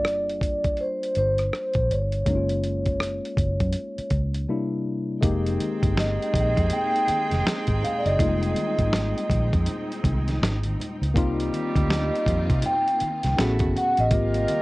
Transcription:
Already playing: G1 G3 A#3 D4 F4 G#4 D5
0.05 cross-stick, closed hi-hat
0.30 closed hi-hat
0.41 kick, closed hi-hat
0.64 kick, closed hi-hat
0.77 C5, closed hi-hat
1.03 closed hi-hat
1.15 G1 C5, closed hi-hat
1.38 cross-stick, closed hi-hat
1.53 cross-stick, closed hi-hat
1.74 A#1, kick, closed hi-hat
1.91 G1 C#5, closed hi-hat
2.12 closed hi-hat
2.26 F#1 G#3 A#3 C#4 D#4, kick, closed hi-hat
2.36 F4
2.49 closed hi-hat
2.64 closed hi-hat
2.86 kick, closed hi-hat
3.00 cross-stick, closed hi-hat
3.25 closed hi-hat
3.37 F#1, kick, closed hi-hat
3.60 F#2, kick, closed hi-hat
3.73 closed hi-hat
3.98 muted fingered electric bass stroke, closed hi-hat
4.10 C#2, kick, closed hi-hat
4.34 closed hi-hat
4.48 C3 G3 A#3 D4 E4
5.21 F1 G#3 A#3 C4 D#4 G4 G#4 G5, kick, closed hi-hat
5.46 closed hi-hat
5.60 closed hi-hat, muted conga, high conga
5.83 G1, kick, closed hi-hat
5.97 D#5, snare, closed hi-hat, muted conga
6.22 closed hi-hat
6.34 A#1, kick, closed hi-hat, muted conga, high conga, low conga
6.57 F2, kick, closed hi-hat
6.70 G5, closed hi-hat, muted conga, low conga
6.96 closed hi-hat
7.08 muted fingered electric bass stroke, closed hi-hat, muted conga, high conga
7.31 F1, snare, closed hi-hat, high conga
7.46 snare, closed hi-hat, muted conga
7.67 G#1, kick, closed hi-hat, high conga
7.83 F5, closed hi-hat, low conga
7.98 D5
8.05 F#1 D#5, closed hi-hat
8.18 F1 G3 A#3 C4 D#4 F4, kick, closed hi-hat
8.24 G#3
8.43 closed hi-hat
8.56 closed hi-hat, muted conga, high conga
8.79 G#1, kick, closed hi-hat
8.92 snare, closed hi-hat, muted conga
9.18 closed hi-hat
9.30 A#1, kick, closed hi-hat, high conga, low conga
9.53 F2, kick, closed hi-hat
9.66 closed hi-hat, muted conga, low conga
9.92 closed hi-hat
10.04 C2, kick, closed hi-hat, muted conga, high conga
10.27 snare, closed hi-hat, high conga
10.42 G#1, snare, closed hi-hat
10.64 closed hi-hat, high conga
10.80 closed hi-hat, muted conga, low conga
11.02 C#2, closed hi-hat
11.14 C2 G3 A#3 C4 D#4 F4 G4, kick, closed hi-hat
11.40 closed hi-hat
11.53 closed hi-hat, muted conga, high conga
11.76 D2, kick, closed hi-hat
11.90 D#5, snare, closed hi-hat
12.15 closed hi-hat
12.26 F2, kick, closed hi-hat, muted conga, high conga, low conga
12.50 C3, kick, closed hi-hat
12.62 G5, closed hi-hat, low conga
12.88 closed hi-hat
13.00 muted fingered electric bass stroke, closed hi-hat, high conga
13.23 C2, snare, closed hi-hat, high conga
13.37 A1 C#3 A3 B3 C#4 E4 F#4 G#4 A4, snare, closed hi-hat, muted conga
13.59 F#1, kick, closed hi-hat, high conga
13.76 F#5, closed hi-hat, low conga
13.97 A1 D#5, closed hi-hat
14.10 G#1 C3 G3 A#3 C4 F4 G4 A#4, kick, closed hi-hat, muted conga
14.34 closed hi-hat
14.48 closed hi-hat, muted conga, high conga

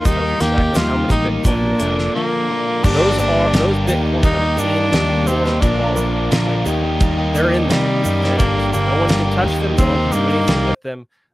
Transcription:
Already playing: A#3 G4 A#4 D#5 A#5
0.05 D#2 D#3 G3 A#3 D#4 G4, kick, closed hi-hat, shaker
0.40 D#2 A#3 D#4 G4, snare, closed hi-hat, shaker
0.58 kick
0.75 D#2 D#3 G3 A#3 D#4 F4 G4, snare, closed hi-hat, shaker
1.09 A1 D#4, kick, closed hi-hat, shaker
1.44 A#1 A#2 F3 A#3 D4 F4 A#4 D5, kick, closed hi-hat, shaker
1.79 F1 D3 F3 A#3 D4 A#4, closed hi-hat, shaker
1.98 snare
2.14 A#2 D3 F3 A#3 D4 A#4
2.49 F3 A#3 D4 F4 A#4
2.83 G1 G2 D3 G3 A#3 D4 G4 D5 A#5, kick, crash, shaker
2.99 G3 A#3 D4 G4
3.18 G1 G3 A#3 D4 G4, shaker
3.51 G1 G2 D3 G3 A#3 D4 G4, snare, ride bell, shaker
3.69 G3 A#3 D4 G4
3.85 D#2 D#3 G3 A#3 D#4 G4 G5, shaker
4.03 A#3 D#4 G4
4.22 D#2 G3 A#3 D#4 G4, kick, ride bell, shaker
4.38 A#3 D#4 G4
4.56 G2 G3 A#3 D4 D#4 G4, shaker
4.75 shaker
4.91 D#2 D#3 G3 A#3 D#4 G4, snare, ride bell, shaker
5.09 A#3 D#4 G4
5.27 G3 A#3 C4 D#4 G4, shaker
5.43 A#3 D#4 G4, snare, shaker
5.60 A#1 A#2 D3 F3 A#3 D4 A#4 D5 F5 D6, kick, ride bell, shaker
5.80 F3 A#3 D4 A#4
5.96 A#1 F3 A#3 D4 A#4, shaker
6.31 A#1 A#2 D3 F3 A#3 D4 A#4, snare, ride bell, shaker
6.47 F3 A#3 D4 A#4
6.66 D#2 D#3 G3 A#3 D#4 G4 D#5 G5 D#6, shaker
6.83 A#3 D#4 G4
7.00 D#2 G3 A#3 D#4 G4, kick, ride bell, shaker
7.17 A#3 D#4 G4
7.34 G3 A#3 D#4 G4, shaker
7.53 shaker
7.69 C3 D#3 G3 A#3 D#4 G4, snare, ride bell, shaker
7.86 A#3 D#4 G4
8.03 F#2 G3 A#3 D#4 G4, shaker
8.21 A#3 D#4 G4, snare, shaker
8.37 G1 G2 D3 G3 A#3 D4 G4 D5 D6, kick, ride bell, shaker
8.56 G3 A#3 D4 G4
8.72 G1 G3 A#3 D4 G4, shaker
9.08 G1 G2 D3 G3 A#3 D4 G4, snare, ride bell, shaker
9.25 G3 A#3 D4 G4
9.42 D#2 D#3 G3 A#3 D#4 G4 D#5 D#6
9.60 A#3 D#4 G4
9.78 D#2 G3 A#3 C4 D#4 G4, kick, ride bell, shaker
9.96 A#3 D#4 G4
10.12 G2 G3 A#3 D#4 G4, shaker
10.29 shaker
10.47 C2 D#3 G3 A#3 D#4 G4, snare, ride bell, shaker
10.65 A#3 D#4 G4

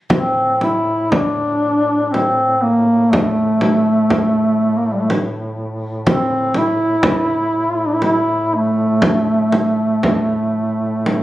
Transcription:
0.09 A2 C4, frame drum
0.61 E4, frame drum
1.12 D4, frame drum
2.07 D4
2.12 C4, frame drum
2.62 A#3
3.11 A3, frame drum
3.61 frame drum
4.10 frame drum
4.77 A#3
4.86 A3
4.92 G3
5.01 A3
5.10 frame drum
6.07 C4, frame drum
6.54 E4, frame drum
7.03 frame drum
7.70 F4
7.77 E4
7.87 D4
7.94 E4
8.02 E4, frame drum
8.55 A3
9.02 frame drum
9.52 frame drum
10.03 frame drum
11.06 frame drum

